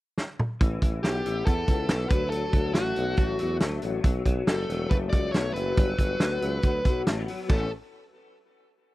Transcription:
0.18 snare medium
0.39 mid tom medium
0.61 0.79 A1 medium
0.61 0.81 E3 medium
0.61 kick loud
0.61 closed hi-hat medium
0.82 1.00 A1 medium
0.82 1.24 E3 medium
0.82 kick medium
0.82 closed hi-hat medium
1.03 1.22 B1 medium
1.03 1.45 B3 soft
1.03 1.43 G4 medium
1.03 snare medium
1.03 closed hi-hat medium
1.25 1.43 A1 medium
1.25 1.66 E3 medium
1.25 closed hi-hat medium
1.46 1.65 E2 medium
1.46 1.88 B3 medium
1.46 2.09 A4 medium
1.46 kick medium
1.46 closed hi-hat medium
1.67 1.91 C#2 medium
1.67 2.10 E3 medium
1.67 kick medium
1.67 closed hi-hat medium
1.89 2.08 B1 medium
1.89 2.15 B3 soft
1.89 snare loud
1.89 closed hi-hat medium
2.09 2.47 D2 medium
2.09 2.31 F#3 medium
2.09 2.29 B4 medium
2.09 kick loud
2.09 closed hi-hat medium
2.30 2.53 F#3 medium
2.30 2.71 A4 medium
2.30 closed hi-hat medium
2.53 2.72 D2 medium
2.53 2.96 F#3 medium
2.53 kick medium
2.53 closed hi-hat medium
2.73 2.94 A1 medium
2.73 3.17 A3 medium
2.73 3.56 F#4 medium
2.73 snare loud
2.73 closed hi-hat medium
2.96 3.15 B1 medium
2.96 3.39 F#3 medium
2.96 closed hi-hat medium
3.17 3.36 A1 medium
3.17 3.61 A3 medium
3.17 kick medium
3.17 closed hi-hat medium
3.39 3.59 E2 medium
3.39 3.82 F#3 medium
3.39 closed hi-hat medium
3.60 3.80 D2 medium
3.60 4.08 A3 medium
3.60 snare loud
3.60 closed hi-hat medium
3.82 4.01 A1 medium
3.82 4.03 F#3 soft
3.82 closed hi-hat medium
4.04 4.22 B1 medium
4.04 4.25 F#3 medium
4.04 kick loud
4.04 closed hi-hat medium
4.26 4.44 B1 medium
4.26 4.69 F#3 medium
4.26 kick medium
4.26 closed hi-hat medium
4.47 4.65 F#1 medium
4.47 4.58 G3 medium
4.47 4.88 A4 medium
4.47 snare loud
4.47 closed hi-hat medium
4.58 4.89 A3 soft
4.69 4.87 E1 medium
4.69 5.12 F#3 medium
4.69 closed hi-hat medium
4.90 5.09 F#1 medium
4.90 5.33 A3 medium
4.90 4.96 B4 medium
4.90 kick medium
4.90 closed hi-hat medium
5.09 5.31 C#2 medium
5.09 5.54 F#3 medium
5.09 5.32 D5 loud
5.09 kick medium
5.09 closed hi-hat medium
5.32 5.52 B1 medium
5.32 5.81 A3 medium
5.32 5.53 C#5 loud
5.32 snare loud
5.32 closed hi-hat medium
5.54 5.73 F#1 medium
5.54 5.76 F#3 medium
5.54 7.02 B4 medium
5.54 closed hi-hat medium
5.77 5.95 G1 loud
5.77 5.98 F#3 medium
5.77 kick loud
5.77 closed hi-hat medium
5.98 6.17 G1 medium
5.98 6.41 F#3 medium
5.98 kick medium
5.98 closed hi-hat medium
6.20 6.38 D2 medium
6.20 6.64 B3 soft
6.20 snare loud
6.20 closed hi-hat medium
6.42 6.60 C#2 loud
6.42 6.84 F#3 medium
6.42 closed hi-hat medium
6.63 6.82 D2 medium
6.63 7.07 B3 medium
6.63 kick medium
6.63 closed hi-hat medium
6.85 7.03 B1 medium
6.85 7.28 F#3 medium
6.85 kick medium
6.85 closed hi-hat medium
7.07 7.26 A1 medium
7.07 7.18 A3 medium
7.07 snare loud
7.07 closed hi-hat medium
7.18 7.50 B3 medium
7.28 7.50 F#3 soft
7.28 open hi-hat medium
7.49 7.70 A1 medium
7.49 7.67 E3 medium
7.49 7.68 B3 medium
7.49 7.68 C#4 medium
7.49 7.70 A4 medium
7.49 kick loud
7.49 crash medium

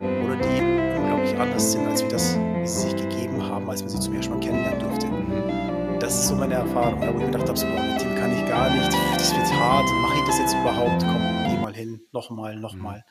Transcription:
0.00 0.39 G2 medium
0.00 0.37 B3 soft
0.00 0.22 C4 medium
0.00 0.37 F4 soft
0.00 0.38 G4 soft
0.00 0.42 B4 soft
0.21 0.41 B3 medium
0.39 0.97 C2 medium
0.39 0.61 C4 medium
0.39 0.94 C4 soft
0.39 0.95 E4 soft
0.39 0.95 G4 soft
0.39 1.00 C5 soft
0.60 0.80 F4 medium
0.78 0.98 E4 medium
0.97 1.55 G2 soft
0.97 1.53 B3 soft
0.97 1.19 D4 medium
0.97 1.53 F4 soft
0.97 1.53 A4 soft
0.97 1.56 B4 soft
1.18 1.36 C4 medium
1.37 1.56 B3 medium
1.57 2.13 A2 medium
1.57 1.64 A3 medium
1.57 2.11 C4 soft
1.57 2.11 E4 soft
1.57 2.12 A4 soft
1.57 2.11 C5 soft
1.77 1.97 D4 medium
1.96 2.15 C4 medium
2.14 2.73 F2 medium
2.14 2.37 B3 medium
2.14 2.70 C4 soft
2.14 2.71 F4 soft
2.14 2.71 A4 soft
2.14 2.73 C5 soft
2.35 2.56 A3 medium
2.54 2.74 F3 medium
2.74 3.32 G2 soft
2.74 3.33 E3 medium
2.74 3.30 C4 soft
2.74 3.31 E4 soft
2.74 3.31 G4 soft
2.74 3.33 C5 soft
3.34 3.92 G2 soft
3.34 3.90 B3 soft
3.34 3.90 D4 soft
3.34 3.91 G4 soft
3.34 3.74 B4 soft
3.94 4.50 C2 soft
3.94 5.13 A3 soft
3.94 4.54 E4 soft
4.13 4.45 C4 soft
4.34 4.51 E4 soft
4.34 4.51 G4 soft
4.52 5.09 C2 soft
4.52 5.12 C4 soft
4.52 4.73 E5 medium
4.72 5.03 A3 soft
4.72 4.93 D5 medium
4.91 5.09 D4 soft
4.91 5.09 F4 soft
4.91 5.11 A4 medium
5.11 6.23 B1 soft
5.11 5.69 G3 soft
5.11 5.69 E4 soft
5.11 5.19 B4 medium
5.30 5.61 G3 soft
5.30 5.51 D5 medium
5.49 5.80 D4 soft
5.49 5.70 F5 medium
5.67 5.87 F3 soft
5.67 6.85 D4 medium
5.67 5.99 F4 soft
5.67 6.27 D5 medium
5.87 5.95 F3 soft
5.87 6.19 G3 soft
6.06 6.26 B2 soft
6.06 6.24 G3 soft
6.25 6.82 C2 medium
6.25 6.33 G3 soft
6.45 6.66 F3 soft
6.45 6.76 G3 soft
6.64 6.85 E3 soft
6.64 6.81 C4 soft
6.64 6.82 E4 soft
6.82 7.39 D2 soft
6.82 7.42 D3 medium
6.82 7.40 B3 medium
6.82 6.90 F5 medium
7.02 7.33 G3 soft
7.02 7.10 E5 medium
7.20 7.39 B3 soft
7.20 7.39 G4 soft
7.20 7.28 B4 medium
7.39 8.52 E2 medium
7.39 7.99 A3 medium
7.39 7.99 C4 medium
7.39 7.47 C5 medium
7.59 7.91 G3 soft
7.59 7.79 E5 medium
7.77 8.10 C4 soft
7.77 7.98 G5 medium
7.96 8.54 G3 medium
7.96 9.69 D4 medium
7.96 8.29 G4 soft
7.96 8.57 E5 medium
8.17 8.48 G3 soft
8.37 8.56 E3 soft
8.55 9.67 D2 medium
8.55 9.71 F3 medium
8.55 8.95 G5 medium
8.74 9.05 G3 soft
8.93 9.24 B3 soft
8.93 9.14 B5 medium
9.12 9.43 F4 soft
9.12 9.31 G5 medium
9.31 9.62 G3 soft
9.31 9.53 A5 medium
9.50 9.70 D3 soft
9.50 9.71 B5 medium
9.69 10.82 C2 medium
9.69 10.26 E3 medium
9.69 9.91 C4 medium
9.69 10.30 C6 medium
9.89 10.20 G3 soft
9.89 10.11 E4 medium
10.08 10.39 C4 soft
10.08 10.30 D4 medium
10.27 10.84 E3 medium
10.27 10.86 C4 medium
10.27 10.59 E4 soft
10.27 10.68 A5 medium
10.48 10.78 G3 soft
10.66 10.86 G2 soft
10.66 10.85 G5 medium
10.85 11.43 F2 medium
10.85 11.15 F3 soft
10.85 11.41 C4 soft
10.85 10.93 A5 medium
11.04 11.36 A3 soft
11.04 11.47 G5 medium
11.14 11.46 E3 medium
11.25 11.43 C4 soft
11.25 11.43 F4 soft
11.44 11.64 G2 medium
11.44 11.64 D3 medium
11.44 11.64 B3 soft
11.44 11.64 F5 medium

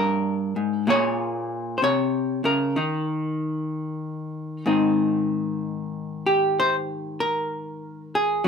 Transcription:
0.00 0.55 G2 medium
0.00 0.83 G3 soft
0.00 0.83 A#3 soft
0.00 0.84 D4 soft
0.00 0.88 A#4 medium
0.56 0.87 G#2 medium
0.87 1.81 A#2 medium
0.87 2.73 A#3 medium
0.87 2.73 F4 soft
0.87 2.45 G#4 soft
0.87 1.77 C#5 loud
1.78 1.83 C5 medium
1.82 2.44 C3 medium
1.82 2.77 C#5 loud
2.44 2.76 C#3 medium
2.44 4.66 A#4 medium
2.76 4.65 D#3 medium
2.76 4.67 D#4 soft
4.66 8.40 G#2 medium
4.66 8.44 D#3 soft
4.66 8.41 C4 soft
4.66 6.26 D#4 soft
6.26 7.51 G4 medium
6.60 6.76 C5 loud
7.20 8.13 A#4 medium
8.15 8.45 G#4 medium

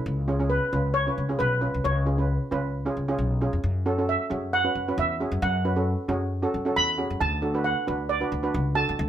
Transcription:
0.06 0.58 C#2 loud
0.28 0.35 C#4 medium
0.28 0.35 F4 medium
0.28 0.36 G#4 medium
0.39 0.60 C#4 medium
0.39 0.60 F4 medium
0.39 0.60 G#4 medium
0.50 0.96 B4 medium
0.73 1.07 C#2 medium
0.73 0.93 C#4 medium
0.73 0.93 F4 medium
0.73 0.93 B4 medium
0.94 1.41 C#5 loud
1.07 1.20 C#4 medium
1.07 1.20 F4 medium
1.07 1.21 B4 medium
1.18 1.35 C#2 medium
1.29 1.49 C#4 medium
1.29 1.49 F4 medium
1.29 1.50 G#4 medium
1.39 1.66 B1 medium
1.39 1.86 B4 medium
1.61 1.89 C#4 medium
1.61 1.89 F4 medium
1.61 1.89 B4 medium
1.74 1.82 C#2 medium
1.84 2.37 C#2 loud
1.84 2.26 C#5 medium
2.06 2.14 C#4 medium
2.06 2.14 F4 medium
2.06 2.14 G#4 medium
2.18 2.38 C#4 medium
2.18 2.39 F4 medium
2.18 2.39 B4 medium
2.51 2.86 C#2 medium
2.51 2.72 C#4 medium
2.51 2.72 F4 medium
2.51 2.72 B4 medium
2.86 2.99 C#4 medium
2.86 2.99 F4 medium
2.86 2.99 G#4 medium
2.97 3.14 C#2 medium
3.08 3.28 C#4 medium
3.08 3.28 F4 medium
3.08 3.28 G#4 medium
3.18 3.45 B1 medium
3.41 3.64 C#4 medium
3.41 3.64 F4 medium
3.41 3.64 G#4 medium
3.53 3.61 F2 medium
3.64 4.15 F#2 medium
3.86 3.93 C#4 medium
3.86 3.93 F#4 medium
3.86 3.93 A4 medium
3.98 4.18 C#4 medium
3.98 4.18 F#4 medium
3.98 4.18 A4 medium
4.09 4.55 E5 medium
4.30 4.65 F#2 medium
4.30 4.50 C#4 medium
4.30 4.51 F#4 medium
4.30 4.51 G#4 medium
4.53 4.95 F#5 loud
4.64 4.77 C#4 medium
4.64 4.77 F#4 medium
4.64 4.78 B4 medium
4.75 4.92 F#2 medium
4.88 5.08 C#4 medium
4.88 5.08 F#4 medium
4.88 5.08 B4 medium
4.98 5.24 E2 medium
4.98 5.44 E5 medium
5.20 5.47 C#4 medium
5.20 5.47 F#4 medium
5.20 5.47 G#4 medium
5.32 5.40 F#2 medium
5.42 5.94 F#2 loud
5.42 5.84 F#5 medium
5.65 5.72 C#4 medium
5.65 5.72 F#4 medium
5.65 5.72 B4 medium
5.76 5.96 C#4 medium
5.76 5.96 F#4 medium
5.76 5.96 A4 medium
6.08 6.43 F#2 medium
6.08 6.29 C#4 medium
6.08 6.29 F#4 medium
6.08 6.29 G#4 medium
6.43 6.56 C#4 medium
6.43 6.56 F#4 medium
6.43 6.56 A4 medium
6.54 6.71 F#2 medium
6.65 6.85 C#4 medium
6.65 6.86 F#4 medium
6.65 6.86 A4 medium
6.76 7.03 E2 loud
6.76 7.22 B5 loud
6.98 7.20 C#4 medium
6.98 7.20 F#4 medium
6.98 7.21 G#4 medium
7.10 7.18 F#2 medium
7.21 7.72 D2 loud
7.21 7.66 A5 loud
7.42 7.49 D4 medium
7.42 7.50 F#4 medium
7.42 7.50 A4 medium
7.54 7.74 D4 medium
7.54 7.74 F#4 medium
7.54 7.75 B4 medium
7.64 8.06 F#5 medium
7.87 8.22 D2 medium
7.87 8.07 D4 medium
7.87 8.07 F#4 medium
7.87 8.08 B4 medium
8.09 8.51 D5 medium
8.21 8.34 D4 medium
8.21 8.34 F#4 medium
8.21 8.34 B4 medium
8.32 8.49 D2 medium
8.43 8.63 D4 medium
8.43 8.63 F#4 medium
8.43 8.64 B4 medium
8.54 8.80 C#2 loud
8.75 9.03 D4 medium
8.75 9.03 F#4 medium
8.75 9.03 A4 medium
8.75 9.08 A5 loud
8.89 8.97 D2 medium
8.99 9.08 D2 loud

